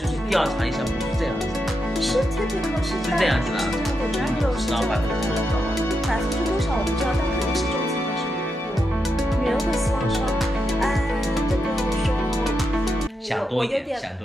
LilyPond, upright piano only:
\new Staff \with { instrumentName = "Upright piano" } { \clef bass \time 4/4 \key fis \minor \tempo 4 = 110 e16 a16 e16 cis'16 e16 a16 e16 cis'16 e16 a16 e16 cis'16 e16 a16 e16 cis'16 | e16 a16 e16 d'16 e16 a16 e16 d'16 e16 a16 e16 d'16 e16 a16 e16 d'16 | e16 a16 e16 cis'16 e16 a16 e16 cis'16 e16 a16 e16 cis'16 e16 a16 e16 cis'16 | e16 a16 e16 cis'16 e16 a16 e16 cis'16 r2 |
e16 a16 e16 cis'16 e16 a16 e16 cis'16 e16 a16 e16 cis'16 e16 a16 e16 cis'16 | e16 a16 e16 d'16 e16 a16 e16 d'16 e16 a16 e16 d'16 e16 a16 e16 d'16 | }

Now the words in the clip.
就是调查一下，不是这样子的。是 typical 是这样子的。是这样的，general 是这样子的。百分之多少吗？百分之多少我不知道，但肯定是这种情况是女人多。女人会希望说，哎，这个说，嗯，我我有点，